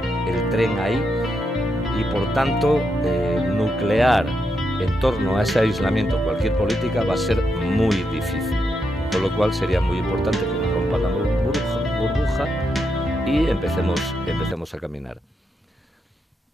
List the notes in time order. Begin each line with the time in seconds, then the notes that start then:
Already playing: C3
0.03 A#1 F3 A#3 D4 A#4
0.33 D4 A#4
0.64 F4
0.94 A#1 C4
1.24 E4 C5
1.55 A1 D4
1.85 A#1 E4
2.15 A1 E4
2.45 A#1 C4 A#4 F5
2.76 D4 D5
2.92 A#1
3.06 F4
3.37 C4
3.67 E4
3.97 D2 D4
4.27 A#1 E4
4.58 G1 E4
4.88 A1 E3 C4 E4 A4, kick, floor tom
5.18 C4 G4
5.33 floor tom
5.48 E4 A4, snare
5.79 A1 C4, floor tom
6.09 E4 D5, kick
6.40 G1 D4 C5, kick
6.54 floor tom
6.70 A1 E4, snare
7.00 G1 E4 A#4
7.30 A1 A4, kick, floor tom
7.61 C4
7.76 A1, floor tom
7.91 E4, snare
8.21 C4, floor tom
8.52 E4, kick
8.82 C2 D4
8.97 floor tom
9.12 A1 E4, snare
9.42 A1 E4
9.73 A#1 C3 F3 A#3 D4 A#4, kick, floor tom
10.03 D4 G4
10.18 floor tom
10.33 F4 A4, snare
10.63 A#1 C4, floor tom
10.94 E4 A#4, kick
11.24 A1 D4 C5, kick
11.39 floor tom
11.54 A#1 E4 D5, snare
11.85 A#1 E4 E5
12.15 C2 E3 G3 E4 G4, kick, floor tom
12.45 C4
12.60 C2, floor tom
12.76 E4, snare
13.06 C4, floor tom
13.36 E4, kick
13.66 E2 D4
13.81 floor tom
13.97 C2 E4, snare
14.27 A1 E4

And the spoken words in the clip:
el tren ahí, y por tanto, eh, nuclear en torno a ese aislamiento cualquier política va a ser muy difícil. Con lo cual sería muy importante que nos rompa la burbuja, burbuja y empecemos, empecemos a caminar.